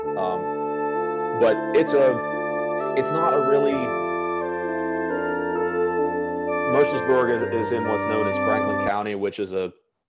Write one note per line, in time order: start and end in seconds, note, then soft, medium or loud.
0.03 3.68 D2 soft
0.03 0.98 D4 soft
0.03 1.44 A4 medium
0.03 3.67 A5 soft
0.03 1.43 A5 medium
0.96 1.44 F4 medium
1.42 1.89 E4 soft
1.42 1.90 C5 medium
1.42 1.88 C6 medium
1.87 2.35 D4 soft
1.87 2.81 D5 medium
1.87 2.82 D6 soft
2.34 2.82 F4 medium
2.80 3.72 G4 medium
2.80 3.74 E5 medium
2.80 3.71 E6 medium
3.71 7.34 F2 medium
3.71 4.63 F4 medium
3.71 4.41 D5 medium
3.71 7.35 A5 medium
3.71 4.42 D6 medium
4.40 5.12 C5 medium
4.40 5.11 C6 medium
4.65 5.12 E4 medium
5.10 5.56 D4 medium
5.10 5.58 A#4 medium
5.10 5.57 A#5 medium
5.54 6.01 F4 medium
5.54 6.21 A4 medium
5.54 6.20 A5 medium
5.99 7.12 D4 medium
6.47 6.90 D5 medium
6.47 6.95 D6 medium
6.92 7.41 C5 medium
6.92 7.42 C6 medium
7.37 8.88 G2 medium
7.37 8.26 D4 medium
7.37 7.84 A#4 medium
7.37 8.33 A#5 medium
7.41 7.87 A#5 medium
7.85 8.88 D5 medium
7.85 8.88 D6 medium
8.30 8.88 C4 medium
8.30 8.88 A5 medium